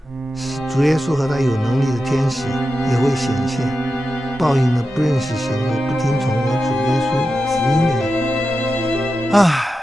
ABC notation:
X:1
M:3/4
L:1/16
Q:1/4=78
K:Cm
V:1 name="Violin"
z2 e4 e4 e2 | f2 f4 f4 f2 | e4 g4 a4 | g4 =e8 |]
V:2 name="Violin"
z2 G4 G4 G2 | G2 G4 G4 G2 | c12- | c12 |]
V:3 name="Viola"
z2 C4 C4 C2 | =B,2 B,4 B,4 B,2 | G, C E G E C G, C E G E C | B, C =E G E C B, C E G E C |]
V:4 name="Cello" clef=bass
C,4 C,4 C,4 | C,4 C,4 C,4 | C,12 | B,,12 |]